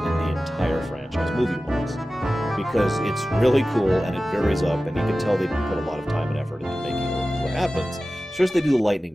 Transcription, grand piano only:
X:1
M:4/4
L:1/8
Q:1/4=109
K:Dm
V:1 name="Grand piano" clef=bass
[E,,D,E,^G,=B,E] z [=B,,,=B,,D,G,B,E] z [E,,D,E,G,B,E] z [B,,,B,,D,G,B,E] z | [A,,,A,,D,F,A,F] z [A,,,A,,D,F,A,F] z [A,,,A,,^C,E,A,E] z [E,,,E,,C,E,A,E] z | [D,,D,F,A,F] z [A,,,A,,D,F,A,F] z [D,,D,F,A,F] z [A,,,A,,D,F,A,F] z | [K:F] [F,,C,F,A,F] [C,,C,F,A,F]3 [F,,C,F,A,F] z3 |]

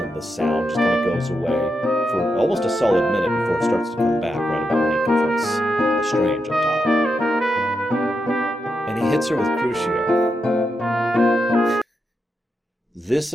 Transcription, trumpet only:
X:1
M:3/4
L:1/16
Q:1/4=167
K:Bb
V:1 name="Trumpet"
z4 c4 d4 | z4 d4 e4 | z4 A4 c4 | B8 z4 |
[K:Eb] G4 c4 B2 B2 | A8- A2 z2 | e4 d2 c2 B2 _c2- | _c2 =B2 G4 G3 z |
G4 c4 B2 B2 | =A6- A z4 z | F4 c4 A4 |]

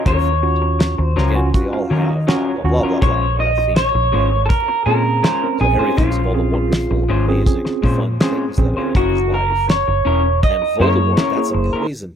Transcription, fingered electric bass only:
X:1
M:4/4
L:1/16
Q:1/4=81
K:Bbm
V:1 name="Fingered electric bass" clef=bass
E,,4- E,, E,, D,,2 z2 E,2 z2 E,, z | B,,,4- B,,, B,,, A,,,2 z2 B,,2 z2 B,,, z | B,,,4- B,,, B,,, A,,,2 z2 B,,2 z2 B,,, z | G,,,4- G,,, G,,, _F,,,2 z2 G,,2 z2 G,,, z |]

